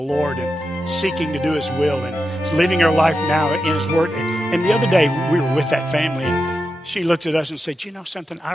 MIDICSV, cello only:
0, 0, Header, 1, 2, 480
1, 0, Start_track
1, 0, Key_signature, -1, "major"
1, 0, Tempo, 505902
1, 96, Time_signature, 3, 2, 24, 8
1, 4894, Tempo, 529568
1, 7883, End_track
2, 0, Start_track
2, 0, Title_t, "Cello"
2, 0, Program_c, 0, 42
2, 92, Note_on_c, 0, 41, 46
2, 524, Note_off_c, 0, 41, 0
2, 575, Note_on_c, 0, 41, 46
2, 1005, Note_off_c, 0, 41, 0
2, 1056, Note_on_c, 0, 41, 43
2, 1483, Note_off_c, 0, 41, 0
2, 1540, Note_on_c, 0, 42, 51
2, 1969, Note_off_c, 0, 42, 0
2, 2021, Note_on_c, 0, 42, 53
2, 2450, Note_off_c, 0, 42, 0
2, 2502, Note_on_c, 0, 42, 60
2, 2927, Note_off_c, 0, 42, 0
2, 2980, Note_on_c, 0, 43, 58
2, 3403, Note_off_c, 0, 43, 0
2, 3454, Note_on_c, 0, 43, 65
2, 3874, Note_off_c, 0, 43, 0
2, 3925, Note_on_c, 0, 45, 61
2, 4351, Note_off_c, 0, 45, 0
2, 4405, Note_on_c, 0, 48, 69
2, 4835, Note_off_c, 0, 48, 0
2, 4886, Note_on_c, 0, 48, 59
2, 5310, Note_off_c, 0, 48, 0
2, 5368, Note_on_c, 0, 48, 50
2, 5804, Note_off_c, 0, 48, 0
2, 5858, Note_on_c, 0, 41, 59
2, 6125, Note_off_c, 0, 41, 0
2, 7883, End_track
0, 0, End_of_file